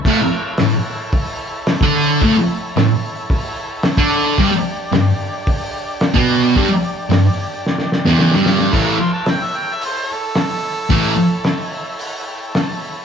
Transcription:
<<
  \new Staff \with { instrumentName = "Harmonica" } { \time 4/4 \key a \mixolydian \tempo 4 = 110 r1 | r1 | r1 | r1 |
r8 c'''16 a''16 g''16 e''16 g''16 e''16 c''8 a'4.~ | a'4. r2 r8 | }
  \new Staff \with { instrumentName = "Transistor combo organ" } { \time 4/4 \key a \mixolydian << { r1 | r1 | r1 | r1 |
r1 | r4. e''8 fis''8 g''8 a''8 b''8 | } \\ { <e' a' cis''>1~ | <e' a' cis''>1 | <d' g' d''>1~ | <d' g' d''>1 |
<e' a' cis''>1~ | <e' a' cis''>1 | } >> }
  \new Staff \with { instrumentName = "Distorted electric guitar" } { \clef bass \time 4/4 \key a \mixolydian <a, a>16 r8. a,16 r2 <d d'>8. | <a, a>16 r8. a,16 r2 <d d'>8. | <g, g>16 r8. g,16 r2 <b, b>8. | <g, g>16 r8. g,16 r4. <e, e>8 <g, g>8. |
<a, e a>8 r2. r8 | <a, e a>8 r2. r8 | }
  \new DrumStaff \with { instrumentName = "Drums" } \drummode { \time 4/4 <cymc bd>4 <hho sn>4 <hho bd>4 <hho sn>16 bd8. | <hho bd>4 <hho sn>4 <hho bd>4 <hho sn>16 bd8. | <hho bd>4 <hho sn>4 <hho bd>4 <hho sn>16 bd8. | <hho bd>4 <hho sn>4 sn16 sn16 sn16 sn16 sn16 sn16 sn16 sn16 |
<cymc bd>4 <hho sn>4 hho4 <hho sn>4 | <hho bd>4 <hho sn>4 hho4 <hho sn>4 | }
>>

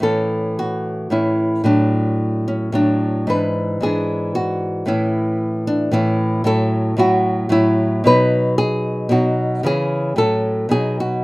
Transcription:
\new Staff \with { instrumentName = "Nylon-string guitar" } { \time 3/4 \key a \major \tempo 4 = 112 << { a'4 fis'4 e'4 | d'4. cis'8 d'4 | b'4 gis'4 fis'4 | e'4. d'8 e'4 |
\key fis \dorian a'4 fis'4 e'4 | b'4 gis'4 fis'4 | gis'4 a'4 gis'8 fis'8 | } \\ { <a, e cis'>2 <a, e cis'>4 | <a, fis>2 <a, fis>4 | <gis, e d'>4 <gis, e d'>2 | <a, e cis'>2 <a, e cis'>4 |
<a, fis e'>4 <a, fis e'>4 <a, fis>4 | <b, fis dis'>2 <b, fis dis'>4 | <cis e cis'>4 <a, fis cis'>4 <b, fis dis'>4 | } >> }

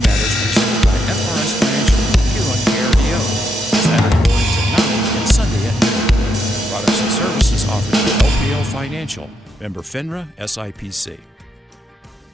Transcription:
\new DrumStaff \with { instrumentName = "Drums" } \drummode { \time 4/4 \tempo 4 = 114 <cymc bd>8 hho8 <hho sn>8 <hho bd>8 hho8 <hho sn>8 <hho sn>8 <hho bd sn>8 | <hho bd>8 hho8 <hho sn>8 <hho bd>8 hho8 hho8 sn16 tommh16 toml16 tomfh16 | <cymc bd>4 <hho sn>8 sn8 <hho bd>4 <hho sn>8 bd8 | hho4 <hho sn>4 <hho bd>4 sn16 sn16 <cymc bd>8 |
r4 r4 r4 r4 | }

